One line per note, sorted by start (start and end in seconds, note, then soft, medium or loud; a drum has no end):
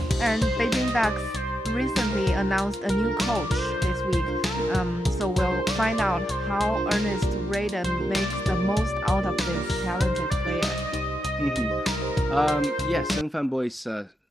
0.00 0.13 A#3 medium
0.00 0.13 D4 medium
0.00 0.13 F4 medium
0.00 0.11 C5 loud
0.09 0.33 C2 loud
0.09 0.53 D#4 medium
0.09 0.54 G4 medium
0.09 0.54 C5 medium
0.09 kick loud
0.09 closed hi-hat medium
0.09 crash loud
0.26 closed hi-hat medium
0.42 0.64 C2 loud
0.42 0.75 C5 loud
0.42 kick loud
0.42 closed hi-hat medium
0.56 1.00 D#4 medium
0.56 1.00 G4 medium
0.56 1.01 C5 medium
0.72 0.95 C2 loud
0.72 1.06 D#5 loud
0.72 snare loud
0.72 closed hi-hat loud
0.72 tambourine medium
0.88 closed hi-hat medium
1.02 1.26 C2 loud
1.02 1.75 D#4 medium
1.02 1.75 G4 medium
1.02 1.76 C5 medium
1.02 1.37 D5 loud
1.02 closed hi-hat medium
1.34 1.57 C2 loud
1.34 1.66 C5 loud
1.34 closed hi-hat medium
1.65 1.87 C2 loud
1.65 1.95 C5 medium
1.65 closed hi-hat medium
1.80 2.09 D#4 medium
1.80 2.10 G4 medium
1.80 2.10 C5 medium
1.96 2.18 C2 loud
1.96 2.40 A#4 medium
1.96 snare loud
1.96 closed hi-hat medium
1.96 tambourine medium
2.11 2.27 D#4 medium
2.11 2.27 G4 medium
2.11 2.27 C5 medium
2.26 2.72 C2 loud
2.26 2.99 D4 medium
2.26 2.99 F4 medium
2.26 3.00 A#4 medium
2.26 kick loud
2.26 closed hi-hat medium
2.58 closed hi-hat medium
2.74 closed hi-hat medium
2.89 3.11 C2 loud
2.89 3.22 A#4 medium
2.89 closed hi-hat medium
3.04 3.48 D4 medium
3.04 3.48 F4 medium
3.04 3.11 A4 medium
3.11 3.50 A#4 medium
3.20 3.42 C2 loud
3.20 3.51 D5 loud
3.20 snare loud
3.20 closed hi-hat loud
3.20 tambourine medium
3.35 closed hi-hat medium
3.50 3.73 C2 loud
3.50 4.23 D4 medium
3.50 4.23 F4 medium
3.50 4.23 A#4 medium
3.50 4.09 C5 loud
3.50 kick medium
3.50 closed hi-hat medium
3.82 4.04 C2 loud
3.82 kick medium
3.82 closed hi-hat medium
4.13 4.35 C2 medium
4.13 4.42 C5 medium
4.13 kick medium
4.13 closed hi-hat medium
4.27 4.57 D4 medium
4.27 4.57 F4 medium
4.27 4.57 A#4 medium
4.44 4.66 C2 loud
4.44 4.87 A#4 medium
4.44 snare loud
4.44 closed hi-hat medium
4.44 tambourine medium
4.58 5.02 D4 medium
4.58 5.02 F4 medium
4.58 5.03 A#4 medium
4.75 4.97 B1 medium
4.75 kick medium
4.75 closed hi-hat medium
5.05 5.28 C2 loud
5.05 5.49 D4 medium
5.05 5.49 F4 medium
5.05 5.49 G#4 loud
5.05 kick loud
5.05 closed hi-hat medium
5.21 closed hi-hat medium
5.36 5.59 C2 loud
5.36 5.70 C5 loud
5.36 kick loud
5.36 closed hi-hat medium
5.51 5.95 D4 medium
5.51 5.95 F4 medium
5.51 5.96 A#4 medium
5.67 5.90 C2 loud
5.67 6.32 D5 loud
5.67 snare loud
5.67 closed hi-hat loud
5.67 tambourine medium
5.83 closed hi-hat medium
5.98 6.21 C2 loud
5.98 6.70 D4 medium
5.98 6.71 F4 medium
5.98 6.71 G#4 medium
5.98 closed hi-hat medium
6.29 6.52 C2 loud
6.29 6.61 C5 loud
6.29 closed hi-hat medium
6.60 6.82 C2 loud
6.60 6.94 C5 medium
6.60 closed hi-hat medium
6.75 7.04 D4 medium
6.75 7.05 F4 medium
6.75 7.05 A#4 medium
6.91 7.14 C2 loud
6.91 7.38 A#4 medium
6.91 snare loud
6.91 closed hi-hat medium
6.91 tambourine medium
7.06 7.21 D4 medium
7.06 7.21 F4 medium
7.06 7.23 G#4 medium
7.22 7.67 C2 medium
7.22 7.94 A#3 medium
7.22 7.94 D4 medium
7.22 7.95 F4 medium
7.22 7.95 G4 medium
7.22 7.95 D5 medium
7.22 kick loud
7.22 closed hi-hat medium
7.53 closed hi-hat medium
7.69 closed hi-hat medium
7.84 8.06 C2 medium
7.84 7.98 C5 medium
7.84 closed hi-hat medium
7.99 8.43 A#3 medium
7.99 8.43 D4 medium
7.99 8.43 F4 medium
7.99 8.43 G4 medium
7.99 8.43 A#4 medium
8.15 8.37 C2 loud
8.15 8.44 D5 medium
8.15 snare loud
8.15 closed hi-hat loud
8.15 tambourine medium
8.30 closed hi-hat medium
8.46 8.68 C2 medium
8.46 9.18 A#3 medium
8.46 9.18 D4 medium
8.46 9.18 F4 medium
8.46 9.19 G4 medium
8.46 8.53 C#5 medium
8.46 9.40 D5 loud
8.46 kick medium
8.46 closed hi-hat medium
8.54 9.22 D5 medium
8.77 8.99 C2 loud
8.77 kick medium
8.77 closed hi-hat medium
9.08 9.30 C2 loud
9.08 kick medium
9.08 closed hi-hat medium
9.23 9.52 A#3 medium
9.23 9.52 D4 medium
9.23 9.52 F4 medium
9.23 9.52 G4 medium
9.23 9.52 D5 medium
9.38 9.61 C2 loud
9.38 10.02 A#4 loud
9.38 snare loud
9.38 closed hi-hat medium
9.38 tambourine medium
9.54 9.97 A#3 medium
9.54 9.97 D4 medium
9.54 9.97 F4 medium
9.54 9.98 G4 medium
9.54 9.98 D5 medium
9.70 9.92 B1 medium
9.70 kick medium
9.70 open hi-hat medium
10.00 10.23 C2 loud
10.00 10.44 D#4 medium
10.00 10.44 G4 medium
10.00 10.30 C5 loud
10.00 10.44 C5 medium
10.00 kick loud
10.00 closed hi-hat medium
10.16 closed hi-hat medium
10.30 10.54 C2 loud
10.30 10.63 D5 loud
10.30 kick medium
10.30 closed hi-hat medium
10.46 10.90 D#4 medium
10.46 10.90 G4 medium
10.46 10.90 D5 medium
10.61 10.85 C2 loud
10.61 11.23 D#5 loud
10.61 snare loud
10.61 closed hi-hat loud
10.61 tambourine medium
10.78 closed hi-hat medium
10.92 11.16 C2 medium
10.92 11.65 D#4 medium
10.92 11.65 G4 medium
10.92 11.66 C5 medium
10.92 closed hi-hat medium
11.23 11.47 C2 loud
11.23 11.87 D#5 loud
11.23 closed hi-hat medium
11.56 11.78 C2 loud
11.56 closed hi-hat medium
11.70 11.99 D#4 medium
11.70 11.99 G4 medium
11.70 12.00 C5 medium
11.86 12.09 C2 loud
11.86 12.47 A#4 loud
11.86 snare loud
11.86 closed hi-hat medium
11.86 tambourine medium
12.01 12.17 D#4 medium
12.01 12.17 G4 medium
12.01 12.17 C5 medium
12.16 12.62 C2 loud
12.16 12.89 D4 medium
12.16 12.89 F4 medium
12.16 12.89 A#4 medium
12.16 kick loud
12.16 closed hi-hat medium
12.47 13.11 C5 loud
12.47 closed hi-hat medium
12.64 closed hi-hat medium
12.79 13.01 C2 loud
12.79 closed hi-hat medium
12.94 13.21 D4 medium
12.94 13.21 F4 medium
12.94 13.21 G#4 medium
13.10 13.21 C2 loud
13.10 13.21 D5 loud
13.10 snare loud
13.10 closed hi-hat loud
13.10 tambourine medium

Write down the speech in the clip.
And Beijing Ducks recently announced a new coach this week. Um, so we'll find out how Ernest Raiden makes the most out of this talented player. Mm-hmm. Um, yes, Zeng Fanbo is uh,